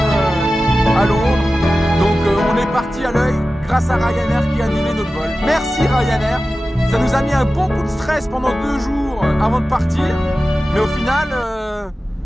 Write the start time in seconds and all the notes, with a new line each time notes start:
Already playing: C#2 C#3 E3 A3 C#4 E4 A4 C#5
0.10 C#3 E3 A3 C#4 G#4 A4 A5
0.31 A3 C#4
0.67 B1 A3 C#4 G#4
0.86 C#3 E3 A3 C#4 E4 C#5
1.24 C#2 E3 A3 C#4 G#4 G#5
1.42 A3 C#4 G#4
1.61 E2 B2 D3 E3 G#3 B3 D4 E4 G#4 D5
2.00 E3 B3 D4 G#4
2.18 B3 D4 G#4
2.37 E3 G#3 B3 D4 E4 G#4 B4
2.75 E3 B3 D4 G#4
2.94 B3 D4 G#4
3.14 D2 A2 F#3 A3 D4 C#5
3.71 E2
3.90 F#3 D4 C#5
4.28 D2
4.66 F#3 D4 A4 D5
5.06 E5
5.42 F#3 D4 A4 F#5
5.78 C#2 C#3 A3 E4 G#4 C#5
6.19 E5
6.75 B1 E5
6.93 A3 G#4 C#5 E5
7.32 C#2
7.69 A3 G#4 C#5
8.46 A3 G#4 C#5
9.21 D2 A2 F#3 D4 C#5
9.79 E2
9.97 F#3 D4 F#4 C#5
10.36 D2 D5
10.73 F#3 D4 D5